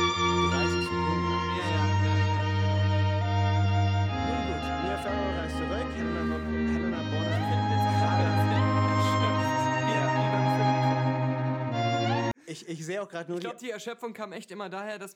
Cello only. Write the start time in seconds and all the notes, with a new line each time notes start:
0.12 F2
0.88 F2
1.62 G2
2.40 G2
3.23 G2
4.12 D#2
5.06 D#2
5.99 D#2
6.95 G#2
9.40 C3
11.74 A#2